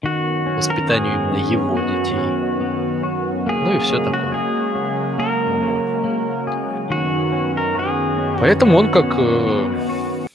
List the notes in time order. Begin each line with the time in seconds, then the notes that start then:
0.03 F#2 D#3 F#3 B3 C#4 F#4
0.46 C#4
0.70 A#4
0.89 F#4 G#4
1.32 C#4
1.75 B3 F#4
2.18 C#4
2.60 B3
3.03 F#4
3.46 C#3 G#3 A#3 G#4
3.89 C#4
4.13 F#4
4.32 G#4
4.75 C#4
5.18 A#3 A#4
5.61 C#4
6.04 A#3
6.47 G#4
6.90 F#2 D#3 B3 C#4 F#4
7.32 C#4
7.57 A#4
7.75 F#4
7.79 G#4
8.18 C#4
8.41 F#4
8.61 B3
8.65 F#4
9.03 C#4
9.46 B3
9.89 F#4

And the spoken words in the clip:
воспитанию именно его детей. Ну и все такое. Вот. Поэтому он как, э,